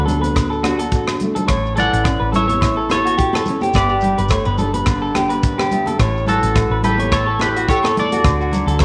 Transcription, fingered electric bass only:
Already playing: D2
1.48 A1
1.93 A1
2.21 A1
3.75 G1
4.18 G1
4.46 G1
5.99 A1
6.43 A1
6.70 A1
8.24 D2
8.66 D2

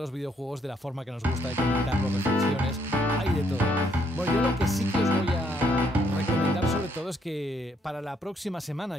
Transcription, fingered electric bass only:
1.25 E2
1.58 B1
1.92 G2
2.26 G2
2.59 D2
2.93 A1
3.27 F#2
3.60 F#2
3.94 E2
4.27 B1
4.61 G2
4.95 G2
5.28 E2
5.61 B1
5.95 G2
6.28 G2
6.62 E2

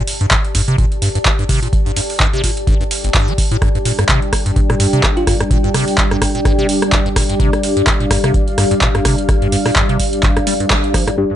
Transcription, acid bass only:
0.21 G2
0.31 G2
0.55 G2
0.68 C3
0.78 A#2
1.02 G2
1.15 G2
1.39 G2
1.49 C3
1.63 A#2
1.86 G2
1.97 G2
2.20 G2
2.33 C3
2.44 A#2
2.67 G2
2.81 G2
3.04 G1
3.15 G2
3.28 G3
3.51 A2
3.62 G2
3.75 G2
3.85 A#2
3.99 G2
4.09 C3
4.46 G2
4.56 G2
4.70 A#2
4.80 G2
4.93 C3
5.27 G2
5.41 G2
5.51 A#2
5.64 G2
5.74 C3
6.11 G2
6.22 G2
6.35 A#2
6.45 G2
6.59 C3
6.93 G2
7.06 G2
7.16 A#2
7.30 G2
7.40 C3
7.77 G2
7.87 G2
8.00 A#2
8.11 G2
8.24 C3
8.58 G2
8.71 G2
8.81 A#2
8.95 G2
9.05 C3
9.42 G2
9.52 G2
9.66 A#2
9.76 G2
9.89 C3
10.23 G2
10.37 G2
10.47 G3
10.60 G2
10.70 G3
10.94 F3
11.07 A2
11.18 G2
11.31 G2

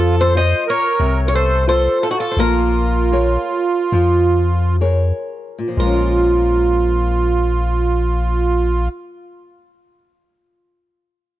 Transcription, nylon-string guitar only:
Already playing: F3
0.35 F4
1.00 C3
1.67 F4 A4 C5
2.38 A#3
3.12 G#4 A#4 C#5
3.93 F3
4.81 G#4 A#4 C#5
5.58 A#2
5.68 F3
5.77 G#3
5.86 C#4
5.95 F4

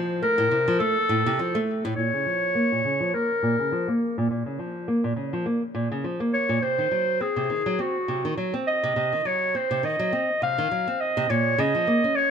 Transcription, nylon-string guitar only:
Already playing: F3
0.22 A3
0.38 A2
0.51 C3
0.68 F3
0.80 A3
1.09 A2
1.26 C3
1.39 F3
1.55 A3
1.85 A2
1.97 A#2
2.13 C#3
2.26 F3
2.55 A#3
2.72 A#2
2.85 C#3
3.00 F3
3.14 A#3
3.43 A#2
3.59 C#3
3.72 F3
3.88 A#3
4.18 A#2
4.31 A#2
4.46 C#3
4.59 F3
4.88 A#3
5.04 A#2
5.16 C#3
5.33 F3
5.46 A#3
5.75 A#2
5.92 C#3
6.04 F3
6.20 A#3
6.49 A#2
6.62 C3
6.78 D#3
6.91 F#3
7.21 C4
7.36 C3
7.50 D#3
7.66 F#3
7.79 C4
8.08 C3
8.25 D#3
8.37 F#3
8.54 C4
8.83 C3
8.96 C3
9.13 D#3
9.25 F#3
9.55 C4
9.71 C3
9.83 D#3
9.99 F#3
10.13 C4
10.42 C3
10.58 D#3
10.71 F#3
10.87 C4
11.17 C3
11.30 A#2
11.58 C#3
11.75 F3
11.87 A#3
12.04 C#4

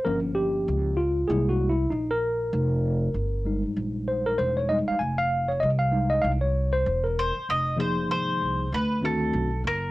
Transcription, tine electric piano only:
0.05 F3 A#3 C#4 A#4
0.35 G4
0.97 F4
1.28 G#3 A#3 E4 G#4
1.49 F#4
1.69 E4
1.91 D#4
2.11 A#4
3.45 G3 G#3 D#4
4.08 C5
4.26 A#4
4.38 C5
4.57 C#5
4.69 G3 G#3 D#4 D#5
4.88 F5
4.99 G#5
5.18 F5
5.48 C#5
5.60 D#5
5.79 F5
5.92 G3 G#3 D#4
6.10 D#5
6.22 F5
6.41 C#5
6.73 C5
7.04 A#4
7.76 C3 F3 A#3 D#4 G#4
9.00 D#3 A3 C4 D4 F#4

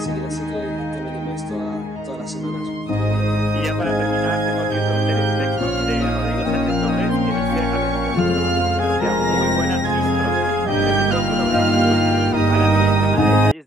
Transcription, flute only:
2.90 D#5
3.83 G#5
4.73 G5
5.59 F5
6.03 D#5
6.69 F5
6.90 D#5
7.10 C5
7.32 C#5
8.16 F5
8.79 G#5
9.01 A#5
9.85 G#5
10.68 G5
11.11 F5
12.35 D#5
13.19 D#5

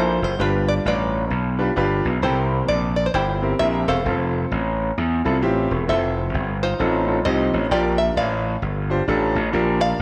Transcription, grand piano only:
Already playing: E4 F4 A4 C5
0.39 G2 D4 F4 G4 B4
1.59 D4 F4 G4 B4
1.76 D4 F4 G4 B4 F5
2.23 C3 C4 E4 G4 A4
2.29 A#4
3.42 C4 E4 G4 A#4
3.59 C4 E4 G4 A#4
4.05 C4 F4 A4
5.25 C4 E4 F4 A4
5.42 C4 E4 F4 G4
5.87 C4 E4 F4 A4
6.79 A2 C4 D#4 F4 A4
7.07 C4 D#4 F4 A4
7.25 C4 D#4 F4 G4
7.71 A#2 D4 F4 G4 A#4
8.90 D4 F4 G4 C5
9.08 D4 F4 G4 A4
9.53 A#2 D4 F4 G4 A#4

